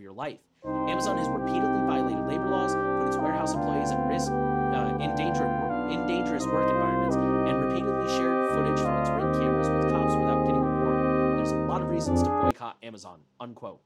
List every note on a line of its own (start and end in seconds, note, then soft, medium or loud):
0.65 3.56 C2 soft
0.65 1.35 D#4 soft
0.65 1.00 D#4 medium
0.65 1.35 C5 medium
0.65 1.35 G5 soft
1.02 1.41 A#3 medium
1.38 2.10 C4 soft
1.38 2.10 D#4 soft
1.38 2.09 G4 medium
1.38 2.09 G5 soft
2.11 2.46 D#4 soft
2.11 2.85 D#4 soft
2.11 3.21 G4 medium
2.11 3.52 G5 medium
2.47 2.83 C4 soft
2.83 3.55 C4 soft
2.83 3.21 D4 medium
3.19 3.56 D#4 medium
3.19 3.55 D#4 medium
3.55 5.70 D2 medium
3.55 4.26 B3 soft
3.55 3.93 D4 medium
3.55 4.26 F4 medium
3.55 4.26 G5 soft
3.91 4.27 C4 soft
4.26 4.98 B3 soft
4.26 4.97 G4 medium
4.26 4.97 G5 soft
4.99 6.37 B3 soft
4.99 5.34 D4 medium
4.99 6.03 F4 medium
4.99 5.71 G5 medium
5.35 5.69 B3 soft
5.70 6.42 B1 soft
5.70 6.42 D4 medium
5.70 6.39 F5 soft
6.40 8.24 C2 medium
6.40 6.85 C4 soft
6.40 6.75 D#4 medium
6.40 7.11 C5 medium
6.40 6.85 D#5 soft
6.75 7.10 F4 medium
7.10 7.76 C4 soft
7.10 7.55 D#4 medium
7.10 7.79 G4 medium
7.10 7.76 D#5 medium
7.80 8.52 C4 medium
7.80 9.18 C4 medium
7.80 8.86 G4 medium
7.80 9.17 D#5 medium
8.51 9.22 D2 medium
8.51 8.87 D#4 medium
8.85 9.19 D4 medium
8.85 9.21 F4 medium
9.19 12.05 D#2 medium
9.19 9.57 C4 medium
9.19 10.60 C4 medium
9.19 9.90 G4 medium
9.19 10.59 D#5 medium
9.55 9.92 A#3 medium
9.91 10.26 C4 medium
9.91 10.64 G#4 medium
10.26 11.36 C4 medium
10.61 12.03 C4 medium
10.61 11.70 G4 medium
10.61 12.02 D#5 medium
11.34 12.07 D#4 medium
12.05 12.22 F2 medium
12.05 12.22 C4 medium
12.05 12.51 D4 medium
12.05 12.51 G#4 medium
12.05 12.22 D5 medium
12.42 12.51 F2 medium
12.42 12.51 C4 medium
12.42 12.51 D5 medium